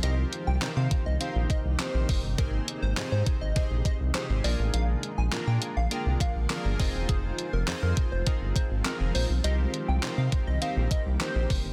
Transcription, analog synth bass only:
\new Staff \with { instrumentName = "Analog synth bass" } { \clef bass \time 4/4 \key c \minor \tempo 4 = 102 c,8 r16 c,16 c16 c16 r16 c,16 r16 bes,,16 r16 c,16 r16 bes,,16 fis,,16 g,,16 | aes,,8 r16 aes,,16 aes,16 aes,16 r16 aes,,16 r16 bes,,16 r16 c,16 r16 aes,,16 bes,,16 a,,16 | bes,,8 r16 bes,,16 bes,16 bes,16 r16 bes,,16 r16 c,16 r16 bes,,16 r16 g,,16 f,,16 e,,16 | f,,8 r16 f,,16 f,16 f,16 r16 f,,16 r16 g,,16 r16 aes,,16 r16 f,,16 bes,,16 b,,16 |
c,8 r16 c,16 c16 c16 r16 c,16 r16 bes,,16 r16 c,16 r16 bes,,16 fis,,16 g,,16 | }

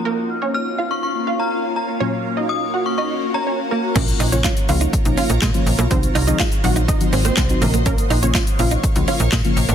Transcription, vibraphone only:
\new Staff \with { instrumentName = "Vibraphone" } { \time 4/4 \key bes \minor \tempo 4 = 123 bes16 f'16 f'''16 bes16 f'16 r8. f'''16 bes16 f'16 f'''16 r8. bes16 | r8 bes16 ges'16 r8 ges'16 f'''16 bes16 r4 r16 bes16 ges'16 | r1 | r1 |
r1 | }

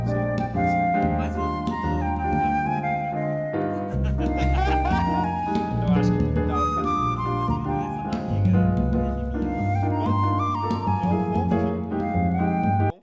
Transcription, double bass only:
\new Staff \with { instrumentName = "Double bass" } { \clef bass \time 4/4 \key ees \major \tempo 4 = 186 bes,,4. f,4. ees,4~ | ees,4. ees,4. d,4~ | d,4. r2 r8 | \key c \minor c,4. c,4. f,4~ |
f,4. bes,,4 d,8 ees,4~ | ees,4. bes,,4. d,4~ | d,4. g,,4 b,,8 c,4~ | c,4. g,4. g,4~ |
g,4. fis,4 fis,8 f,4~ | f,4. f,4. g,4 | }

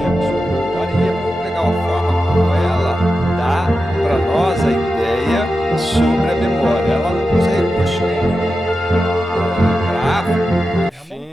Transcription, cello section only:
\new Staff \with { instrumentName = "Cello section" } { \clef bass \time 4/4 \key f \mixolydian \tempo 4 = 66 f,16 f,16 f,16 f,16 f,16 r8 f,16 r16 f,16 f,16 f,16 f,16 f,16 f,16 f,16 | ees,16 ees,16 ees,16 ees,16 ees,16 r8 ees,16 r16 ees,16 ees,16 ees,16 ees,16 ees,16 ees,16 ees,16 | f,16 f,16 f,16 f,16 f,16 r8 f,16 r16 f,16 f,16 f,16 f,16 f,16 f,16 f,16 | }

